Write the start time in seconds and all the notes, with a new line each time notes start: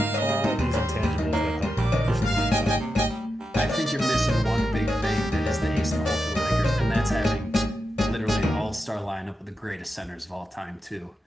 Already playing: G#2 F5
0.00 D#3 D#4 D#5, high conga
0.14 D#5 D#6, cowbell, high conga, claves
0.29 G3 G4 G#4, cowbell, high conga
0.44 C3 D#3 D#4 D#5 D#6, cowbell, high conga
0.58 D#2 G3 G4 G#4 C5 C6, cowbell, claves
0.74 G3, cowbell, high conga
0.89 G3 G4 G#4, high conga
1.03 D#2 G3, cowbell, high conga, claves
1.18 D#3 D#4 D#5, cowbell, high conga
1.33 D#3 A#3 D#4 D#5, cowbell, high conga
1.48 high conga
1.62 G3 G4 A#4 C5 C6, cowbell, high conga, claves
1.77 A#1 G3 D5 D6, cowbell, high conga
1.92 D#3 D#4 D#5, cowbell, high conga, low conga, claves
2.07 F3 G3 G4 A#4, high conga, low conga
2.22 G#1 F5, cowbell, high conga
2.36 D#3 D#4 D#5, high conga
2.51 G#1 D#4 G4 G#4 D#5 G5 G#5, cowbell, high conga, claves
2.66 G#1 D#4 G4 G#4 D#5 G5 G#5, cowbell, high conga, claves
2.80 C3
2.95 G#1 D#4 G4 G#4 D#5 G5 G#5, cowbell, high conga, claves
3.10 G3
3.40 G3
3.54 G#1 D#4 G4 G#4 D#5 G5 G#5, cowbell, high conga, claves
3.69 D#3 D#4 D5 D#5, cowbell, high conga
3.85 D5, high conga
3.99 G3 G4 A#4 D#5, cowbell, high conga, claves
4.14 A#1 D#3 D#4 D#5, cowbell, high conga
4.29 C5, cowbell, high conga, low conga, claves
4.44 G3 G4 A#4, high conga
4.58 G#1, cowbell, high conga
4.73 D#3 D#4 G4 D#5, high conga
4.88 G#4, cowbell, high conga, claves
5.02 G3 G4 G#4, cowbell, high conga
5.17 cowbell, high conga
5.32 D#2 D#3 D#4 G4 D#5, cowbell, claves
5.46 G3 G4 G#4, cowbell, high conga
5.61 D2 D#3 D#4 D#5, high conga
5.77 D#2, cowbell, high conga, claves
5.91 D#3 D#4 D#5, cowbell, high conga
6.06 D#3 D#4 D5 D#5, cowbell, high conga
6.21 high conga
6.35 G3 G4 A#4 D#5, cowbell, high conga, claves
6.50 A#1 D#3 D#4 D#5, cowbell, high conga
6.64 C5, cowbell, high conga, low conga, claves
6.79 G3 G4 A#4, high conga, low conga
6.94 G#1 G#4, cowbell, high conga
7.09 D#3 D#4 G4 D#5, high conga
7.24 G#1 D#4 G4 G#4, cowbell, high conga, claves
7.54 G#1 D#4 G4 G#4, cowbell, high conga, claves
7.98 G#1 D#4 G4 G#4, cowbell, high conga, claves
8.28 G#1 D#4 G4 G#4, cowbell, high conga, claves
8.43 D#2 D#3 A#3 D4 D#4 G4 A#4, low bongo, low conga, claves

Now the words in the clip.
all these intangibles that help push them over the top. I think you're missing one big thing that is the ace in the hole for the Lakers, and that's having literally an all-star lineup with the greatest centers of all time too.